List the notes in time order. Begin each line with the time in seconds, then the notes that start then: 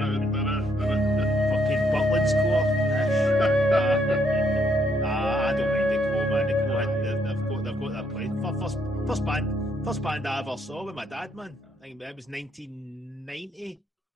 Already playing: C#2 G#2
0.81 D#5
3.08 C#5
4.25 D#5
5.22 C#5
7.52 C#2 G#2